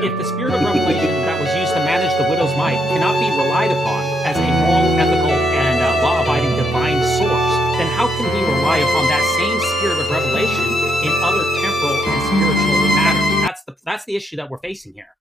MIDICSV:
0, 0, Header, 1, 3, 480
1, 0, Start_track
1, 0, Tempo, 986842
1, 241, Time_signature, 4, 2, 24, 8
1, 714, Tempo, 956938
1, 3114, Tempo, 986842
1, 4074, Tempo, 946372
1, 5514, Tempo, 988468
1, 6685, End_track
2, 0, Start_track
2, 0, Title_t, "Violin"
2, 0, Program_c, 0, 40
2, 237, Note_on_c, 0, 78, 58
2, 476, Note_on_c, 0, 76, 50
2, 483, Note_off_c, 0, 78, 0
2, 705, Note_on_c, 0, 78, 60
2, 712, Note_off_c, 0, 76, 0
2, 1185, Note_on_c, 0, 81, 62
2, 1192, Note_off_c, 0, 78, 0
2, 1914, Note_on_c, 0, 80, 55
2, 1922, Note_off_c, 0, 81, 0
2, 2151, Note_off_c, 0, 80, 0
2, 2154, Note_on_c, 0, 78, 66
2, 2631, Note_on_c, 0, 76, 66
2, 2638, Note_off_c, 0, 78, 0
2, 3115, Note_on_c, 0, 74, 58
2, 3122, Note_off_c, 0, 76, 0
2, 3348, Note_off_c, 0, 74, 0
2, 3351, Note_on_c, 0, 78, 59
2, 3586, Note_on_c, 0, 81, 71
2, 3594, Note_off_c, 0, 78, 0
2, 3834, Note_on_c, 0, 83, 64
2, 3842, Note_off_c, 0, 81, 0
2, 4072, Note_on_c, 0, 84, 79
2, 4079, Note_off_c, 0, 83, 0
2, 4787, Note_on_c, 0, 89, 65
2, 4794, Note_off_c, 0, 84, 0
2, 5024, Note_off_c, 0, 89, 0
2, 5028, Note_on_c, 0, 88, 75
2, 5757, Note_on_c, 0, 86, 67
2, 5765, Note_off_c, 0, 88, 0
2, 5988, Note_off_c, 0, 86, 0
2, 5991, Note_on_c, 0, 84, 82
2, 6685, Note_off_c, 0, 84, 0
2, 6685, End_track
3, 0, Start_track
3, 0, Title_t, "Harp"
3, 0, Program_c, 1, 46
3, 0, Note_on_c, 1, 45, 39
3, 0, Note_on_c, 1, 54, 33
3, 0, Note_on_c, 1, 57, 30
3, 0, Note_on_c, 1, 66, 35
3, 0, Note_on_c, 1, 69, 34
3, 0, Note_on_c, 1, 74, 36
3, 108, Note_off_c, 1, 69, 0
3, 114, Note_on_c, 1, 69, 35
3, 186, Note_off_c, 1, 45, 0
3, 239, Note_on_c, 1, 42, 43
3, 258, Note_off_c, 1, 74, 0
3, 354, Note_off_c, 1, 57, 0
3, 360, Note_on_c, 1, 57, 35
3, 473, Note_off_c, 1, 66, 0
3, 478, Note_on_c, 1, 66, 34
3, 597, Note_on_c, 1, 68, 36
3, 708, Note_on_c, 1, 73, 38
3, 823, Note_off_c, 1, 69, 0
3, 829, Note_on_c, 1, 69, 39
3, 940, Note_off_c, 1, 73, 0
3, 946, Note_on_c, 1, 73, 36
3, 1059, Note_off_c, 1, 68, 0
3, 1065, Note_on_c, 1, 68, 34
3, 1163, Note_off_c, 1, 54, 0
3, 1187, Note_on_c, 1, 49, 35
3, 1304, Note_off_c, 1, 57, 0
3, 1310, Note_on_c, 1, 57, 34
3, 1427, Note_off_c, 1, 66, 0
3, 1433, Note_on_c, 1, 66, 34
3, 1544, Note_off_c, 1, 68, 0
3, 1550, Note_on_c, 1, 68, 37
3, 1669, Note_off_c, 1, 73, 0
3, 1675, Note_on_c, 1, 73, 36
3, 1789, Note_off_c, 1, 69, 0
3, 1795, Note_on_c, 1, 69, 38
3, 1910, Note_off_c, 1, 73, 0
3, 1916, Note_on_c, 1, 73, 38
3, 2038, Note_off_c, 1, 68, 0
3, 2044, Note_on_c, 1, 68, 39
3, 2160, Note_on_c, 1, 40, 47
3, 2180, Note_off_c, 1, 49, 0
3, 2180, Note_off_c, 1, 73, 0
3, 2181, Note_off_c, 1, 42, 0
3, 2183, Note_off_c, 1, 68, 0
3, 2275, Note_off_c, 1, 57, 0
3, 2281, Note_on_c, 1, 57, 34
3, 2393, Note_off_c, 1, 66, 0
3, 2399, Note_on_c, 1, 66, 35
3, 2511, Note_off_c, 1, 69, 0
3, 2517, Note_on_c, 1, 69, 38
3, 2638, Note_on_c, 1, 74, 38
3, 2751, Note_off_c, 1, 69, 0
3, 2758, Note_on_c, 1, 69, 38
3, 2871, Note_off_c, 1, 74, 0
3, 2877, Note_on_c, 1, 74, 38
3, 2989, Note_off_c, 1, 69, 0
3, 2995, Note_on_c, 1, 69, 38
3, 3119, Note_on_c, 1, 47, 35
3, 3235, Note_off_c, 1, 57, 0
3, 3241, Note_on_c, 1, 57, 34
3, 3352, Note_off_c, 1, 66, 0
3, 3358, Note_on_c, 1, 66, 36
3, 3475, Note_off_c, 1, 69, 0
3, 3481, Note_on_c, 1, 69, 35
3, 3595, Note_off_c, 1, 74, 0
3, 3601, Note_on_c, 1, 74, 41
3, 3713, Note_off_c, 1, 69, 0
3, 3719, Note_on_c, 1, 69, 42
3, 3829, Note_off_c, 1, 74, 0
3, 3835, Note_on_c, 1, 74, 40
3, 3949, Note_off_c, 1, 69, 0
3, 3955, Note_on_c, 1, 69, 42
3, 4078, Note_on_c, 1, 41, 47
3, 4086, Note_off_c, 1, 40, 0
3, 4095, Note_off_c, 1, 66, 0
3, 4096, Note_off_c, 1, 47, 0
3, 4187, Note_off_c, 1, 57, 0
3, 4194, Note_on_c, 1, 57, 40
3, 4316, Note_on_c, 1, 65, 36
3, 4427, Note_off_c, 1, 69, 0
3, 4433, Note_on_c, 1, 69, 40
3, 4545, Note_off_c, 1, 74, 0
3, 4551, Note_on_c, 1, 74, 42
3, 4664, Note_off_c, 1, 69, 0
3, 4670, Note_on_c, 1, 69, 43
3, 4782, Note_off_c, 1, 74, 0
3, 4788, Note_on_c, 1, 74, 42
3, 4898, Note_off_c, 1, 69, 0
3, 4904, Note_on_c, 1, 69, 39
3, 5026, Note_on_c, 1, 48, 40
3, 5139, Note_off_c, 1, 57, 0
3, 5146, Note_on_c, 1, 57, 39
3, 5259, Note_off_c, 1, 65, 0
3, 5265, Note_on_c, 1, 65, 37
3, 5386, Note_off_c, 1, 69, 0
3, 5392, Note_on_c, 1, 69, 41
3, 5509, Note_off_c, 1, 74, 0
3, 5515, Note_on_c, 1, 74, 40
3, 5630, Note_off_c, 1, 69, 0
3, 5636, Note_on_c, 1, 69, 41
3, 5753, Note_off_c, 1, 74, 0
3, 5759, Note_on_c, 1, 74, 41
3, 5870, Note_off_c, 1, 69, 0
3, 5876, Note_on_c, 1, 69, 41
3, 5997, Note_on_c, 1, 38, 54
3, 6014, Note_off_c, 1, 48, 0
3, 6016, Note_off_c, 1, 41, 0
3, 6116, Note_on_c, 1, 55, 37
3, 6237, Note_off_c, 1, 65, 0
3, 6242, Note_on_c, 1, 65, 42
3, 6355, Note_off_c, 1, 69, 0
3, 6361, Note_on_c, 1, 69, 40
3, 6482, Note_on_c, 1, 76, 43
3, 6601, Note_on_c, 1, 67, 42
3, 6685, Note_off_c, 1, 38, 0
3, 6685, Note_off_c, 1, 55, 0
3, 6685, Note_off_c, 1, 57, 0
3, 6685, Note_off_c, 1, 65, 0
3, 6685, Note_off_c, 1, 67, 0
3, 6685, Note_off_c, 1, 69, 0
3, 6685, Note_off_c, 1, 74, 0
3, 6685, Note_off_c, 1, 76, 0
3, 6685, End_track
0, 0, End_of_file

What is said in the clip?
if the spirit of revelation that was used to manage the widow's mite cannot be relied upon as a moral, ethical, and uh, law abiding divine source, then how can we rely upon that same spirit of revelation in other temporal and spiritual matters? That's the that's the issue that we're facing here.